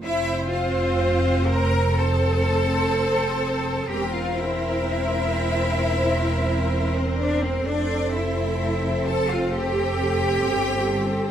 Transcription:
<<
  \new Staff \with { instrumentName = "Violin section" } { \time 4/4 \key f \major \tempo 4 = 63 e''8 f''4 bes''8 a''2 | g''16 f''16 e''2~ e''8. c''16 d''16 c''16 | d''8 e''4 a''16 f''16 g''2 | }
  \new Staff \with { instrumentName = "Violin section" } { \time 4/4 \key f \major c''2 c''2 | c''1 | c''1 | }
  \new Staff \with { instrumentName = "Cello section" } { \time 4/4 \key f \major e'8 f'4 bes'8 a'2 | g'16 f'16 e'2~ e'8. c'16 d'16 c'16 | d'8 e'4 a'16 f'16 g'2 | }
  \new Staff \with { instrumentName = "Viola section" } { \time 4/4 \key f \major <c' c''>2 <c' c''>2 | <c' bes'>1 | <c' a'>1 | }
  \new Staff \with { instrumentName = "Double bass section" } { \clef bass \time 4/4 \key f \major f,,1 | e,,1 | f,,2. g,,4 | }
>>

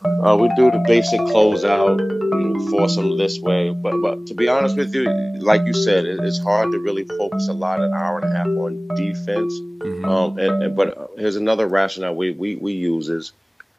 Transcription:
<<
  \new Staff \with { instrumentName = "Balafon" } { \time 12/8 \key f \major \tempo 4. = 88 d''8 r16 f''16 g''16 f''16 e''16 d''16 e''16 f''16 e''16 d''16 c''16 bes'16 a'16 g'16 a'16 bes'16 a'16 g'16 f'16 e'16 d'16 e'16~ | e'16 r16 g'4. r4. a'4. d''4~ | d''8 g'4. r4. a'4. d''4~ | d''8 g'4. r4. a'4. d''4 | }
  \new Staff \with { instrumentName = "Balafon" } { \clef bass \time 12/8 \key f \major f4 r8 f4 f'8 r4 g4 g4 | f4 r8 f4 f'8 r4 g4 g4 | f4 r8 f4 f'8 r4 g4 g4 | f4 r8 f4 f'8 r4 g4 g4 | }
>>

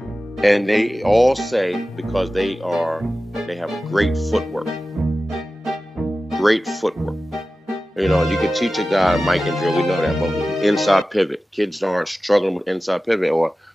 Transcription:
<<
  \new Staff \with { instrumentName = "Violin section" } { \time 3/4 \key ees \major \tempo 4 = 180 r4 ees''4 ees''4 | r4 ees''4 ees''4 | r4 d''4 d''4 | r4 d''4 d''4 |
r4 ees''4 ees''4 | r4 ees''4 ees''4 | r4 ees''4 ees''4 | r4 ees''4 ees''4 |
f''4 ees''8 f''8 g''8 aes''8 | bes''4 f''8 aes''8 g''8 f''8 | ees''2. | }
  \new Staff \with { instrumentName = "Violin section" } { \time 3/4 \key ees \major r4 g'4 g'4 | r4 g'4 g'4 | r4 aes'4 aes'4 | r4 aes'4 aes'4 |
r4 g'4 g'4 | r4 g'4 g'4 | r4 g'4 g'4 | r4 g'4 g'4 |
r4 <g' bes'>4 <g' bes'>4 | r4 <f' aes'>4 <f' aes'>4 | r4 <ees' g'>4 <ees' g'>4 | }
  \new Staff \with { instrumentName = "Harp" } { \time 3/4 \key ees \major <bes, bes ees' g'>2.~ | <bes, bes ees' g'>2. | <bes, bes d' aes'>2.~ | <bes, bes d' aes'>2. |
<ees bes ees' g'>2.~ | <ees bes ees' g'>2.~ | <ees bes ees' g'>2.~ | <ees bes ees' g'>2. |
ees8 ees'8 g'8 bes'8 g'8 ees'8 | d8 bes8 f'8 aes'8 f'8 bes8 | ees8 ees'8 g'8 bes'8 g'8 ees'8 | }
  \new Staff \with { instrumentName = "Viola section" } { \time 3/4 \key ees \major r4 bes4 bes4 | r4 bes4 bes4 | r4 bes4 bes4 | r4 bes4 bes4 |
r4 bes4 bes4 | r4 bes4 bes4 | r4 bes4 bes4 | r4 bes4 bes4 |
c''2 bes'4 | d''4 c''2 | bes'4 g'4 c''4 | }
  \new Staff \with { instrumentName = "Cello section" } { \clef bass \time 3/4 \key ees \major bes,4 r2 | bes,4 r2 | bes,4 r2 | bes,4 r2 |
ees4 r2 | ees4 r2 | ees4 r2 | ees4 r2 |
ees,4 r2 | d,4 r2 | ees,4 r2 | }
  \new Staff \with { instrumentName = "Double bass section" } { \clef bass \time 3/4 \key ees \major bes,,4 r2 | bes,,4 r2 | bes,,4 r2 | bes,,4 r2 |
ees,4 r2 | ees,4 r2 | ees,4 r2 | ees,4 r2 |
ees,4 r2 | d,4 r2 | ees,4 r2 | }
>>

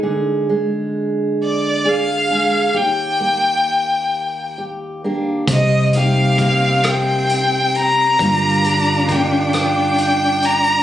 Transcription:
<<
  \new Staff \with { instrumentName = "Violin" } { \time 6/8 \key c \minor \tempo 4. = 44 r4. d''8 f''4 | g''2 r4 | ees''8 f''4 g''4 bes''8~ | bes''4 g''8 g''4 bes''8 | }
  \new Staff \with { instrumentName = "Cello" } { \time 6/8 \key c \minor r2. | r2. | c'2. | d'2. | }
  \new Staff \with { instrumentName = "Steel-string acoustic guitar" } { \time 6/8 \key c \minor << { <aes aes'>8 aes4. aes'8 <aes d' aes'>8 | g'8 bes4. g'8 <bes d' g'>8 | r8 <bes ees' g'>8 bes2 | <g bes d' f'>8 <bes d' f'>8 bes2 | } \\ { d2. | ees,2. | c2. | g,2. | } >> }
  \new Staff \with { instrumentName = "Fretless electric bass" } { \clef bass \time 6/8 \key c \minor r2. | r2. | c,2. | g,,2. | }
  \new DrumStaff \with { instrumentName = "Drums" } \drummode { \time 6/8 r4. r4. | r4. r4. | <hh bd>8 hh8 <hh bd>8 <hh ss>8 hh8 hh8 | <hh bd>8 hh8 <hh bd>8 <hh ss>8 hh8 hh8 | }
>>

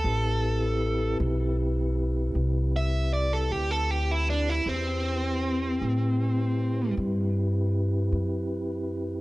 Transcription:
<<
  \new Staff \with { instrumentName = "Overdriven electric guitar" } { \time 12/8 \key a \dorian \tempo 4. = 52 a'4. r2 e''8 d''16 a'16 g'16 a'16 g'16 e'16 d'16 e'16 | c'2. r2. | }
  \new Staff \with { instrumentName = "Tonewheel organ" } { \time 12/8 \key a \dorian <c' e' g' b'>1. | <c' e' g' b'>1. | }
  \new Staff \with { instrumentName = "Upright bass" } { \clef bass \time 12/8 \key a \dorian a,,4. b,,4. c,4. d,4. | e,4. a,4. g,4. fis,4. | }
>>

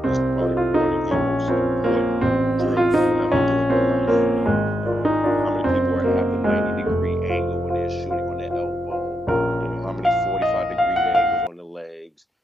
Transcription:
\new Staff \with { instrumentName = "Grand piano" } { \time 6/8 \key bes \minor \tempo 4. = 53 << { c,8 <f' a' ees''>8 <f' a' ees''>8 bes,,8 <f' bes' des''>8 <f' bes' des''>8 | a,,8 <f' c'' ees''>8 <f' c'' ees''>8 bes,,8 <f' bes' des''>8 <f' bes' des''>8 | aes,,8 <f' bes' d''>8 <f' bes' d''>8 ges,,8 <ges' bes' ees''>8 <ges' bes' ees''>8 | f,,8 <f' c'' f''>8 <f' c'' f''>8 <f' c'' f''>8 <f' c'' f''>8 <f' c'' f''>8 |
<bes,, des' f'>2. | } \\ { c'8. f'16 ees'8 des'8 c'8 bes8 | c'8. f'16 ees'8 des'8 c'8 bes8 | aes8. ees'16 d'8 c'8 bes8 aes8 | a4. r4. |
bes'4 f''8 ees''8 f''16 ges''16 f''8 | } >> }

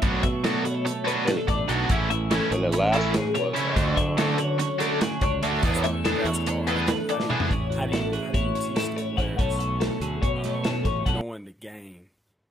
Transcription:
<<
  \new Staff \with { instrumentName = "Clean electric guitar" } { \time 9/8 \key a \major \tempo 4. = 96 r8 e''8 a'8 cis''4 b'8 a'8 d''8 fis''8 | r8 e''8 a'8 cis''4 a'8 gis'8 cis''8 e''8 | r8 e''8 a'8 cis''4 a'8 gis'8 cis''8 e''8 | r8 e''8 a'8 cis''4 b'8 a'8 d''8 e''8 |
cis''4 a'8 gis'8 cis''4 a'8 cis''8 fis''8 | cis''4 a'8 gis'8 cis''4 a'8 cis''8 fis''8 | }
  \new Staff \with { instrumentName = "Clean electric guitar" } { \time 9/8 \key a \major << { a4 a8 fis'16 a'16 a8 d'8 fis'16 a'16 d'4 | <e cis' e' gis'>4 cis'8 gis'8 cis'8 e'2 | r4 cis'8 fis'8 cis'8 d'8 fis'8 d'4 | r4 d'8 fis'16 a'16 d'8 a'8 b'8 a'4 |
<cis' e' gis'>8 fis'8 e'8 fis'8 e'8 cis'8 e'4 <cis' e' gis'>8 | <a cis' a'>8 a'8 cis'8 a'8 cis'8 a8 cis'4 <a cis' a'>8 | } \\ { b,8 fis2.~ fis8 b,8 | a,8 e2~ e8 a,8 b,8 cis8 | d8 fis2.~ fis8 d8 | e8 a2.~ a8 e8 |
a,4. e4. a,4 a,8 | b,4. fis4. fis,4 b,8 | } >> }
  \new Staff \with { instrumentName = "Overdriven electric guitar" } { \time 9/8 \key a \major <fis b d' fis'>8 r8 <fis b d' fis'>8 r4 <fis b d' fis'>8 r4 <fis b d' fis'>8 | <e a cis' e'>8 r8 <e a cis' e'>8 r4 <e a cis' e'>8 r4 <e a cis' e'>8 | <d a d' fis'>8 r8 <d a d' fis'>8 r4 <d a d' fis'>8 r4 <d a d' fis'>8 | <e b d' gis'>8 r8 <e b d' gis'>8 r4 <e b d' gis'>8 r4 <e b d' gis'>8 |
r1 r8 | r1 r8 | }
  \new Staff \with { instrumentName = "Fingered electric bass" } { \clef bass \time 9/8 \key a \major b,,8 b,2 r4 a,,8 b,,8 | a,,4. a,,2 r4 | d,8 d2 r4 cis,8 d,8 | e,4. e,2 r4 |
a,,2 a,,8 r4. a,,8 | b,,4. d,8 b,4. a,,8 b,,8 | }
  \new DrumStaff \with { instrumentName = "Drums" } \drummode { \time 9/8 <hh bd>8 <hh bd>8 <hh sn>8 hh8 hh8 hh8 <hh sn>8 <hh bd sn>8 <hh sn>8 | <hh bd>8 hh8 <hh sn>8 hh8 hh8 hh8 <hh sn>8 <hh sn>8 hh8 | <hh bd>8 <hh bd>8 <hh sn>8 hh8 <hh sn>8 <hh sn>8 <hh sn>8 <hh bd>8 hh8 | <hh bd>8 hh8 <hh sn>8 hh8 hh8 hh8 <hh sn>8 hh16 sn16 toml16 tomfh16 |
<hh bd>8 hh8 <hh sn>8 hh8 <hh bd>8 hh8 <hh sn>8 hh8 <hh bd>8 | <hh bd>8 hh8 <hh sn>8 hh8 <hh bd>8 <hh sn>8 <hh sn>8 <hh bd sn>8 <hh bd>8 | }
>>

